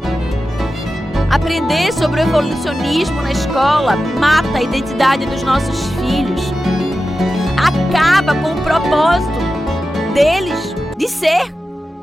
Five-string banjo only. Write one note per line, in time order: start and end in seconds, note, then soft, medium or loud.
0.04 0.11 B3 medium
0.04 0.11 E4 medium
0.59 0.66 A3 medium
0.59 0.66 C#4 medium
0.59 0.66 E4 medium
1.15 1.21 A3 medium
1.15 1.21 C#4 medium
1.15 1.22 E4 medium
1.42 1.57 E4 medium
1.57 1.85 E4 medium
1.70 2.09 B3 medium
1.85 1.97 E4 medium
1.97 2.12 E4 medium
2.12 2.25 E4 medium
2.25 2.95 E4 medium
2.40 2.51 B3 medium
2.52 2.79 B3 medium
2.80 3.19 B3 medium
2.95 3.07 E4 medium
3.07 3.35 E4 medium
3.23 3.60 B3 medium
3.35 3.50 E4 medium
3.50 3.77 E4 medium
3.62 3.89 A3 medium
3.77 4.15 E4 medium
3.90 4.32 A3 medium
4.05 5.45 A4 medium
4.17 4.57 E4 medium
4.32 4.72 A3 medium
4.45 5.27 C#4 medium
4.60 4.97 E4 medium
4.72 5.15 A3 medium
5.00 5.39 E4 medium
5.15 5.42 A3 medium
5.27 5.54 C#4 medium
5.43 5.82 A3 medium
5.55 6.64 C#4 medium
5.70 5.82 E4 medium
5.82 6.10 A3 medium
5.98 6.37 F#4 medium
6.10 6.52 A3 medium
6.25 7.65 A4 medium
6.37 6.79 F#4 medium
6.52 6.91 A3 medium
6.64 7.04 C#4 medium
6.80 7.17 F#4 medium
6.92 7.34 A3 medium
7.08 7.45 C#4 medium
7.20 7.59 F#4 medium
7.34 7.62 A3 medium
7.47 7.73 C#4 medium
7.62 8.29 A3 medium
7.74 8.01 C#4 medium
7.90 8.02 F#4 medium
8.02 8.42 D4 medium
8.29 9.00 A3 medium
8.45 8.72 A4 medium
8.57 8.83 F#4 medium
8.72 10.12 A4 medium
8.84 9.12 F#4 medium
9.00 9.12 A3 medium
9.12 9.52 A3 medium
9.27 9.65 C#4 medium
9.39 9.79 E4 medium
9.55 9.81 A3 medium
9.67 9.93 C#4 medium
9.82 10.20 A3 medium
9.95 10.22 C#4 medium
10.10 10.22 E4 medium
10.50 10.57 A3 medium
10.50 10.57 C#4 medium
10.50 10.57 E4 medium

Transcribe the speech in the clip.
Aprender sobre o evolucionismo na escola mata a identidade dos nossos filhos. Acaba com o propósito deles de ser.